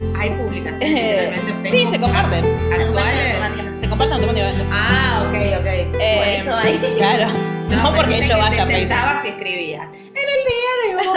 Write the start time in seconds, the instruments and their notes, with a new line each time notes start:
Already playing: fingered electric bass F1, steel-string acoustic guitar A3 C4 G4, nylon-string guitar A4
0.31 nylon-string guitar G4
0.47 steel-string acoustic guitar A3 C4 G4
0.66 nylon-string guitar G4
0.99 steel-string acoustic guitar F3 A3 C4 G4
1.18 nylon-string guitar A4
1.35 steel-string acoustic guitar F3 A3 C4 G4, nylon-string guitar C5
1.70 steel-string acoustic guitar F3 A3 C4 G4
2.05 fingered electric bass E1, steel-string acoustic guitar E2 B2 E3 G3 B3 G4
2.43 nylon-string guitar A4
2.58 fingered electric bass E1, steel-string acoustic guitar E3 G3 B3 G4
2.76 fingered electric bass E1
3.14 nylon-string guitar G4
3.30 steel-string acoustic guitar E3 G3 B3 G4
3.48 nylon-string guitar G4
3.82 fingered electric bass B1, steel-string acoustic guitar E3 G3 B3 G4
4.00 nylon-string guitar A4
4.18 fingered electric bass E1, steel-string acoustic guitar E3 G3 B3 G4, nylon-string guitar B4
4.53 fingered electric bass F1, steel-string acoustic guitar E3 G3 B3 G4
4.88 fingered electric bass E1, steel-string acoustic guitar E2 B2 E3 G3 B3 G4
5.23 nylon-string guitar C5
5.41 fingered electric bass E1, steel-string acoustic guitar E3 G3 G4
5.59 fingered electric bass E1
5.94 nylon-string guitar B4
6.10 steel-string acoustic guitar E3 G3 B3 G4
6.63 steel-string acoustic guitar E3 G3 B3 G4, nylon-string guitar A4
6.98 steel-string acoustic guitar E3 G3 B3 G4
7.33 steel-string acoustic guitar E3 G3 B3 G4, nylon-string guitar G4
7.68 fingered electric bass E1, steel-string acoustic guitar E2 B2 E3 G3 B3 G4
8.06 nylon-string guitar A4
8.21 fingered electric bass E1, steel-string acoustic guitar E3 G3 B3 G4
8.39 fingered electric bass E1
8.75 nylon-string guitar G4
8.91 steel-string acoustic guitar E3 G3 B3 G4
9.11 nylon-string guitar G4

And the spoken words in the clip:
Hay publicaciones Eh, literalmente en sí, Facebook. se comparten. a- Se comparten Actuales. automáticamente. Se comparten automáticamente. Ah, ok, ok. Eh, eso hay. Claro. No, porque pensé yo que vaya a Facebook. sentabas y escribías. En el día de hoy.